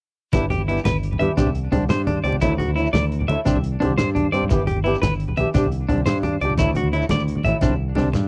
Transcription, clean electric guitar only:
0.33 E4
0.50 G4
0.68 E4
0.85 B4
1.19 E5
1.37 D4
1.72 D4
1.90 C5
2.07 D4
2.24 D5
2.41 E4
2.58 F#4
2.76 E4
2.93 D5
3.28 E5
3.46 D4
3.80 D4
3.98 C5
4.15 D4
4.32 D5
4.49 muted clean electric guitar stroke
4.67 G4
4.84 E4
5.02 B4
5.37 E5
5.54 D4
5.89 D4
6.06 C5
6.23 D4
6.41 D5
6.59 E4
6.77 F#4
6.93 E4
7.11 D5
7.45 E5
7.62 D4
7.96 D4
8.13 muted clean electric guitar stroke

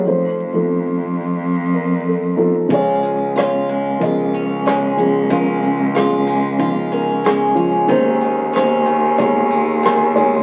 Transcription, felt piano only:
0.05 F1 F2 F3 D#4 A4 C5
0.54 F3 D#4 A4
1.74 A#4
2.07 A4
2.36 F3 D#4 A4
2.68 C#2 C#3 F3 C#4 G#4
2.73 F4 C#5
3.39 C#5
3.99 F3 C#4 A#4 D#5
4.03 G#4
4.67 C#5
4.97 F3 C#4 G#4
5.28 C#2 C#3 F3 C#4 F4 G#4 A#4
5.95 F4 G#4
6.58 F3 C#4 D#4
6.93 A#4
7.25 G#4
7.55 F3 C#4 F4
7.87 D#2 D#3 G#3 C#4 D#4 C5
8.55 C5
9.18 G#3 D#4 G#4 C#5
9.86 A#4
10.16 G#3 D#4 C#5

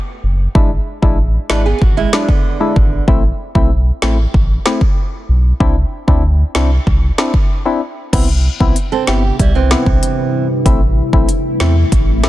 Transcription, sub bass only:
0.24 F#1
0.55 G#1
1.03 A1
1.50 G#1
1.82 G#1
2.76 G#1
3.08 A1
3.55 B1
4.03 A1
4.34 A1
5.29 B1
5.60 C2
6.08 D2
6.55 C2
6.87 C2
8.13 C2
8.61 B1
9.08 G1
9.40 C2
9.86 B1
10.66 A1
11.13 A1
11.60 E2
11.92 A1

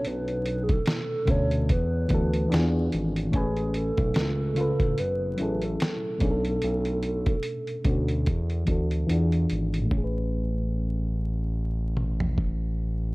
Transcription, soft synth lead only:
0.07 B4
0.63 G#4
0.71 A4
1.30 C#5
1.71 B4
3.35 G#4
3.76 A4
4.99 B4
5.64 A4
5.82 A4

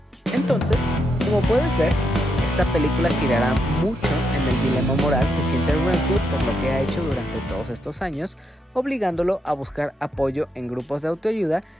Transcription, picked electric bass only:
0.72 E1
0.96 E1
1.20 E1
1.44 B1
1.91 G1
2.39 B1
3.09 A1
3.56 E1
4.03 B1
4.51 A1
4.75 A1
4.98 A1
5.22 E2
5.69 C2
6.16 E2
6.40 G1
7.12 A1
7.35 D2
7.83 A1

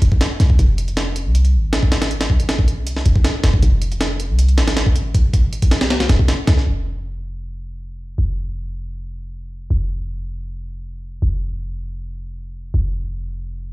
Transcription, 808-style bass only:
0.02 F1
0.40 C2
0.59 F1
1.26 C2
1.54 G#1
2.78 C2
3.06 F1
3.44 F1
3.63 F1
4.29 C2
4.58 G#1
5.82 C2
6.10 F1
6.48 C2
6.67 F1
8.18 F1
9.70 F1
11.22 F1
12.74 F1

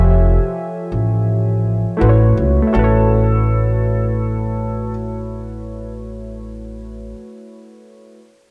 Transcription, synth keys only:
Already playing: F3 F4 G4 A4 C#5 E5 G#5
1.97 A3 E4 F#4
2.01 B4 C5
2.09 C#5
2.62 A3
2.67 E4
2.73 F#4
2.79 B4
2.84 C#5

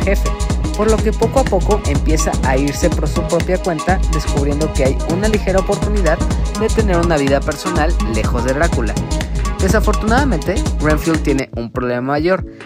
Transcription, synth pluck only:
0.26 G#3
0.64 D#4
0.98 G#3
1.37 D#4
1.71 G#3
2.09 D#4
2.43 G#3
2.82 D#4
3.16 G#3
3.55 D#4
3.89 G#3
4.27 D#4
4.61 G#3
5.00 D#4
5.24 G#3
5.34 A#3
5.72 D#3
5.82 G#3
6.21 D#4
6.55 G#3
6.93 D#4
7.27 G#3
7.66 D#4
8.00 G#3
8.38 D#4
8.73 G#3
9.11 D#4
9.45 G#3
9.84 D#4
10.18 G#3
10.56 D#4
10.90 G#3
11.29 D#4

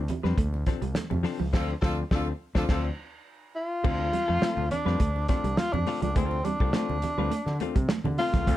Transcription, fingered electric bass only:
0.24 F2
0.37 D2
0.82 C2
0.96 muted fingered electric bass stroke
1.11 F2
1.40 C#2
1.53 D2
1.82 D2
2.11 D2
2.55 D2
2.69 D2
3.85 D2
4.29 F2
4.43 muted fingered electric bass stroke
4.57 D2
4.86 F2
5.00 D2
5.44 C2
5.58 muted fingered electric bass stroke
5.73 F2
6.02 C#2
6.16 D2
6.60 C2
6.74 muted fingered electric bass stroke
6.89 D2
7.18 D2
7.31 muted fingered electric bass stroke
7.46 D3
7.76 C3
8.04 D3
8.34 C#2
8.47 D2

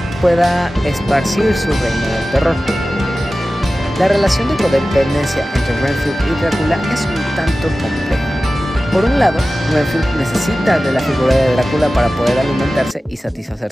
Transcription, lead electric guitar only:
0.75 C5
1.39 G5
1.72 G5
2.36 F5
2.68 F5
3.32 D5
3.63 C5
3.97 C5
4.28 D5
4.60 C5
5.23 G5
5.58 G5
6.20 F5
6.53 F5
7.17 G5
7.49 A5
8.13 G5
8.44 D5
8.76 F5
9.06 G5
9.39 G5
10.03 F5
10.36 F5
10.99 D5
11.30 C5
11.96 D5
12.28 C5

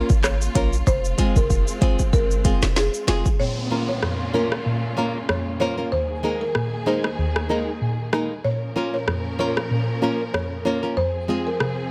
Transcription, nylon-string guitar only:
Already playing: A#3 C#4 F4 A#4
0.55 A#3 C#4 F4 A#4
1.18 G#3 C4 F4 G#4
1.81 G#3 C4 F4 G#4
2.44 G#3 C4 F4 G#4
3.07 G#3 C4 F4 G#4
3.70 A#3 C#4 F4 A#4
4.34 A#3 C#4 F4 A#4
4.97 A#3 C#4 F4 A#4
5.60 A#3 C#4 F4 A#4
5.78 A#3 C#4 F4 A#4
6.23 G#3 A#3 D#4 A#4
6.86 G#3 A#3 D#4 A#4
7.49 G#3 A#3 D#4 A#4
8.13 G#3 A#3 D#4 A#4
8.76 A#3 C#4 F4 A#4
9.39 A#3 C#4 F4 A#4
10.02 A#3 C#4 F4 A#4
10.65 A#3 C#4 F4 A#4
10.83 A#3 C#4 F4 A#4
11.28 G#3 C4 F4 G#4

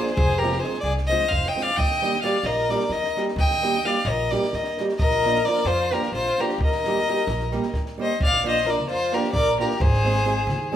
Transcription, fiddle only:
Already playing: C5
0.13 C5
0.38 A#4
0.59 C5
0.80 D5
1.07 D#5
1.29 F5
1.48 G5
1.62 F5
1.77 G5
2.22 F5
2.45 D#5
2.70 D5
2.92 D#5
3.39 G5
3.85 F5
4.06 D#5
4.31 D5
4.55 D#5
4.98 D#5
5.45 D5
5.67 C5
5.93 A#4
6.14 C5
6.40 A#4
6.63 D#5
8.02 D#5
8.24 F5
8.48 D#5
8.70 D5
8.89 C5
9.14 A#4
9.33 D5
9.60 A#4
9.81 C5

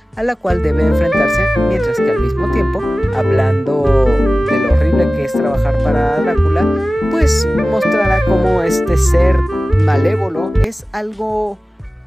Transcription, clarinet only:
0.49 A4
0.70 A#4
0.92 C5
1.12 D5
1.55 C5
1.75 A#4
1.97 A4
2.16 G4
2.33 F4 G4
2.78 G4
2.98 A4
3.08 A#4
3.15 A4
3.84 G4
4.06 A4
4.26 G4
4.49 D5
4.69 C5
5.53 C5
5.93 A#4
6.24 A4
6.35 G4
6.77 G#4
6.94 A4
7.20 A4
7.40 A#4
7.59 C5 D5
7.82 D5
8.22 C5
8.44 A#4
8.63 A4
8.85 G4
9.06 F4
9.48 G4
9.70 A4
10.54 A4

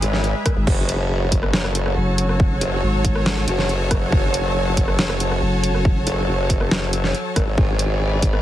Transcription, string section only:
Already playing: G#4 D5 B5
0.67 F#4
0.91 C#5 A5
7.58 G#4
7.69 D5
7.96 B5

